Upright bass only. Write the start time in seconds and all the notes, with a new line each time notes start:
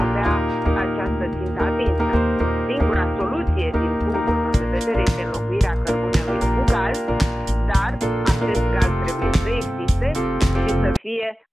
0.00 A#1
0.26 D#2
0.65 D#2
0.79 D#2
1.06 D2
1.33 D#2
1.60 D#2
1.86 D#2
2.13 D#2
2.40 D#2
2.80 D#2
2.93 D#2
3.20 D2
3.47 D#2
3.74 D#2
4.00 D#2
4.28 D#2
4.54 A#1
4.94 A#1
5.07 A#1
5.34 A1
5.61 A#1
5.87 A#1
6.15 A#1
6.41 A#1
6.68 A#1
7.08 A#1
7.21 A#1
7.48 A1
7.75 A#1
8.02 A#1
8.28 A#1
8.55 A#1
8.82 F1
9.22 F1
9.35 F1
9.62 G1
9.89 F1
10.16 F1
10.42 F1
10.69 F1